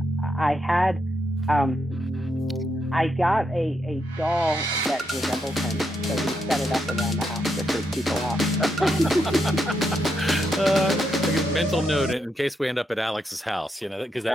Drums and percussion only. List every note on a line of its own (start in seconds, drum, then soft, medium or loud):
4.86 kick loud
4.86 snare soft
4.86 ride medium
5.00 closed hi-hat medium
5.00 high woodblock medium
5.09 open hi-hat medium
5.09 open hi-hat loud
5.09 high woodblock medium
5.23 snare soft
5.23 closed hi-hat medium
5.33 kick loud
5.33 snare loud
5.33 ride medium
5.47 closed hi-hat medium
5.57 snare soft
5.57 open hi-hat loud
5.57 ride medium
5.71 closed hi-hat medium
5.80 kick loud
5.80 snare medium
5.80 ride medium
5.94 closed hi-hat soft
6.03 snare soft
6.03 open hi-hat loud
6.03 ride medium
6.18 snare soft
6.18 closed hi-hat medium
6.27 kick loud
6.27 snare loud
6.27 ride medium
6.41 closed hi-hat soft
6.51 snare medium
6.51 open hi-hat loud
6.51 ride medium
6.65 snare soft
6.65 closed hi-hat medium
6.74 kick loud
6.74 snare medium
6.74 ride medium
6.89 closed hi-hat medium
6.89 ride soft
6.89 high woodblock medium
6.98 open hi-hat loud
6.98 ride medium
6.98 high woodblock medium
7.12 closed hi-hat medium
7.21 kick loud
7.21 snare loud
7.21 ride medium
7.36 closed hi-hat medium
7.45 snare medium
7.45 open hi-hat loud
7.45 ride medium
7.59 closed hi-hat medium
7.69 kick loud
7.69 snare medium
7.69 ride medium
7.83 closed hi-hat soft
7.92 kick medium
7.92 open hi-hat loud
7.92 ride medium
8.07 snare medium
8.07 closed hi-hat medium
8.16 kick loud
8.16 snare loud
8.16 ride medium
8.30 closed hi-hat soft
8.40 snare medium
8.40 open hi-hat loud
8.40 ride medium
8.54 closed hi-hat medium
8.63 kick loud
8.63 snare medium
8.63 ride medium
8.78 closed hi-hat soft
8.78 high woodblock medium
8.87 snare medium
8.87 open hi-hat medium
8.87 open hi-hat loud
8.87 high woodblock medium
9.01 closed hi-hat medium
9.11 kick loud
9.11 snare medium
9.11 snare loud
9.11 ride medium
9.25 closed hi-hat medium
9.35 snare medium
9.35 open hi-hat loud
9.35 ride medium
9.49 closed hi-hat medium
9.58 kick loud
9.58 snare medium
9.58 ride medium
9.72 closed hi-hat soft
9.82 snare medium
9.82 open hi-hat loud
9.82 ride medium
9.96 closed hi-hat medium
10.05 kick loud
10.05 snare loud
10.05 snare medium
10.05 ride medium
10.19 closed hi-hat soft
10.29 snare medium
10.29 open hi-hat loud
10.29 ride medium
10.43 snare soft
10.43 closed hi-hat medium
10.52 kick loud
10.52 snare medium
10.52 ride medium
10.67 snare medium
10.67 closed hi-hat soft
10.67 ride soft
10.67 high woodblock medium
10.76 snare loud
10.76 open hi-hat loud
10.76 ride medium
10.76 high woodblock medium
10.90 snare medium
10.90 closed hi-hat medium
10.99 kick loud
10.99 snare loud
10.99 ride medium
11.14 snare medium
11.14 closed hi-hat soft
11.23 snare loud
11.23 open hi-hat loud
11.23 ride medium
11.37 snare medium
11.37 closed hi-hat medium